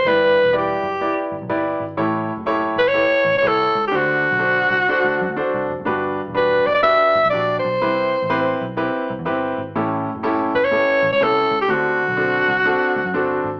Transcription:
X:1
M:4/4
L:1/16
Q:"Swing" 1/4=124
K:Ador
V:1 name="Alto saxophone"
B4 G6 z6 | z6 B ^c4 c A3 G | F12- F2 z2 | z4 B2 d d e4 d2 c2- |
c6 z8 z2 | z6 B ^c4 c A3 G | F12- F2 z2 |]
V:2 name="Grand piano"
[EGBd]2 z2 [EGBd]2 z2 [EGBd]2 z2 [EGBd]2 z2 | [EGA^c]2 z2 [EGAc]2 z2 [EGAc]2 z2 [EGAc]2 z2 | [DFAc]2 z2 [DFAc]2 z2 [DFAc]2 z2 [DFAc]2 z2 | [DFGB]2 z2 [DFGB]2 z2 [DFGB]2 z2 [DFGd]2 z2 |
[CEGB]2 z2 [CEGB]2 z2 [CEGB]2 z2 [CEGB]2 z2 | [^CEGA]2 z2 [CEGA]2 z2 [CEGA]2 z2 [CEGA]2 z2 | [CDFA]2 z2 [CDFA]2 z2 [CDFA]2 z2 [CDFA]2 z2 |]
V:3 name="Grand piano" clef=bass
G,,6 z8 z2 | A,,6 z8 z2 | D,6 z8 z2 | G,,6 z8 z2 |
C,6 z8 z2 | A,,6 z8 z2 | D,6 z8 z2 |]
V:4 name="Picked electric bass" clef=bass
G,,,3 E,,,3 F,,,3 z G,,, B,,, G,,,2 _A,,,2 | A,,,3 F,,,3 G,,,3 z A,,, ^C,, =C,,2 ^C,,2 | D,,3 B,,,3 C,,2 z D,, F,, D,, z C,, =F,,, ^F,,, | G,,,3 E,,,3 F,,,3 z G,,, B,,, _B,,,2 =B,,,2 |
C,,3 A,,,3 B,,,3 z C,, E,, G,,,2 _A,,,2 | A,,,3 F,,,3 G,,,3 z A,,, ^C,, =C,,2 ^C,,2 | D,,3 B,,,3 C,,3 z D,, F,, G,,,2 _A,,,2 |]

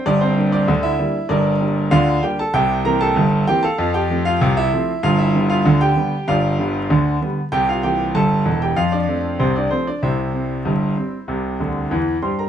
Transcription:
X:1
M:2/4
L:1/16
Q:1/4=96
K:Gdor
V:1 name="Grand piano"
[Dd] [Cc]2 [Dd]2 [Ee]3 | [DBd]4 [Fdf]2 [Gg] [Aa] | [Geg]2 [Bb] [Aa]3 [Gg] [Afa]- | [Afa] [Gg]2 [Ff]2 [Ee]3 |
[Ff] [Ee]2 [Ff]2 [Gg]3 | [Fdf]4 z4 | [Gg] [Ff] [Gg]2 [Aa]3 [Gg] | [Ff] [Dd]3 [Cc] [Dd] [Cc] [Dd] |
[Ece]8- | [Ece]6 [cc'] [Bb] |]
V:2 name="Grand piano" clef=bass
[G,,,G,,]2 [G,B,D]2 [D,,D,]2 [G,B,D]2 | [G,,,G,,]2 [G,B,D]2 [D,,D,]2 [G,B,D]2 | [C,,C,]2 [E,B,C]2 [G,,,G,,]2 [E,B,C]2 | [F,,F,]2 [F,A,C]2 [C,,C,]2 [F,A,C]2 |
[G,,,G,,]2 [D,G,=B,]2 [D,,D,]2 [D,G,B,]2 | [G,,,G,,]2 [D,G,=B,]2 [D,,D,]2 [D,G,B,]2 | [C,,C,]2 [E,B,C]2 [G,,,G,,]2 [E,,,E,,]2 | [F,,F,]2 [F,A,C]2 [C,,C,]2 [F,A,]2 |
[C,,C,]2 [G,C]2 [G,,,G,,]2 [G,C]2 | [C,,C,]2 [D,,D,]2 [E,,E,]2 [G,,G,]2 |]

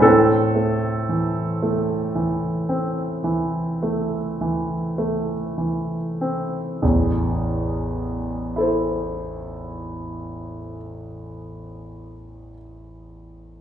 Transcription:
X:1
M:12/8
L:1/8
Q:3/8=35
K:Am
V:1 name="Grand piano"
[CA]8- [CA]3 z | z3 [EAc]8- [EAc] |]
V:2 name="Grand piano" clef=bass
A,, A, E, A, E, C E, A, E, A, E, C | [A,,,E,,]12 |]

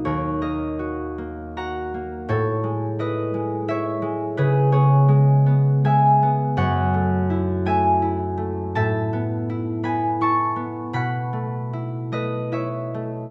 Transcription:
X:1
M:3/4
L:1/8
Q:1/4=82
K:C#dor
V:1 name="Harp"
[FAcd] [Ad]3 [fa]2 | [=Ac]2 [Bd]2 [ce]2 | [GB] [Gc]3 [eg]2 | [K:Bmix] [cf]3 [eg]3 |
[ea]3 [gb] [ac']2 | [fb]3 [Bd] [ce]2 |]
V:2 name="Harp"
[D,,A,CD] A, F A, F A, | =A,, G, E G, E G, | C, B, G, B, G, B, | [K:Bmix] F,, A, E A, E A, |
A,, B, E B, E B, | B,, A, E A, E A, |]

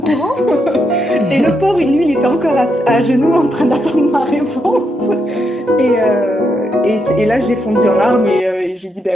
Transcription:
X:1
M:4/4
L:1/16
Q:1/4=86
K:G#dor
V:1 name="Upright piano"
z2 B c d e d2 c4 B2 c B | A2 G12- G2 | B A B4 d2 c4 B c B G |]
V:2 name="Upright piano"
G,,2 [B,F]2 [G,B,F]2 [B,F]2 D,,2 [B,F]2 [G,B,F]2 [B,F]2 | C,2 [B,E]2 [G,B,E]2 [B,E]2 G,,2 [B,E]2 [G,B,E]2 [B,E]2 | G,,2 [B,F]2 [G,B,F]2 [B,F]2 D,,2 [B,F]2 [G,B,F]2 [B,F]2 |]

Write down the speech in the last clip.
courant. et le pauvre, lui, il était encore à, à genoux en train d'attendre ma réponse. et, euh, et, et là, j'ai fondu en larmes et, euh, et j'ai dit bah